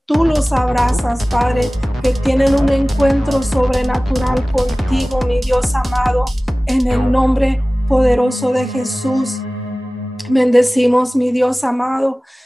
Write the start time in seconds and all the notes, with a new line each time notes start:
0.14 G#2 G#3, kick, closed hi-hat
0.25 G#1 B2
0.35 G#1 G#2, open hi-hat
0.46 G#1, closed hi-hat
0.56 A2, kick, closed hi-hat
0.67 G#1 B2
0.78 G#1, kick, open hi-hat
0.88 G#1 F#3, closed hi-hat
0.99 G#2, kick, closed hi-hat
1.10 G#1 G#2
1.20 G#1 G#2, open hi-hat
1.31 G#1 F#2, open hi-hat
1.41 A2, kick, closed hi-hat
1.52 G#1
1.62 G#2, open hi-hat
1.73 G#1, closed hi-hat
1.83 G#2, kick, closed hi-hat
1.94 G#1 B2
2.04 G#1 G#2, open hi-hat
2.15 G#1, closed hi-hat
2.25 A2, kick, closed hi-hat
2.36 G#1 B2
2.46 G#1, kick, open hi-hat
2.57 G#1 F#3, closed hi-hat
2.68 G#2, kick, closed hi-hat
2.79 G#1 G#2
2.89 G#1 G#2, open hi-hat
3.00 G#1 F#2, closed hi-hat
3.10 A2, kick, closed hi-hat
3.21 G#1
3.31 G#2, open hi-hat
3.42 G#1, closed hi-hat
3.52 E2, kick, closed hi-hat
3.63 E1 G2
3.73 E1 E2, open hi-hat
3.84 E1, closed hi-hat
3.94 F#2, kick, closed hi-hat
4.05 E1 G2
4.16 E1, kick, open hi-hat
4.26 E1 D3, closed hi-hat
4.37 E2, kick, closed hi-hat
4.48 E1 E2
4.58 E1 E2, open hi-hat
4.69 E1 D2, open hi-hat
4.79 F#2, kick, closed hi-hat
4.90 E1
5.00 E2, open hi-hat
5.11 E1, closed hi-hat
5.21 kick, closed hi-hat
5.32 E1
5.42 E1, open hi-hat
5.53 E1, closed hi-hat
5.63 kick, closed hi-hat
5.74 E1
5.85 kick, open hi-hat
5.95 E1, closed hi-hat
6.06 kick, closed hi-hat
6.17 E1
6.27 E1, open hi-hat
6.38 E1, closed hi-hat
6.48 kick, closed hi-hat
6.59 E1
6.69 open hi-hat
6.80 E1, closed hi-hat
6.90 G#1 G#2 G#3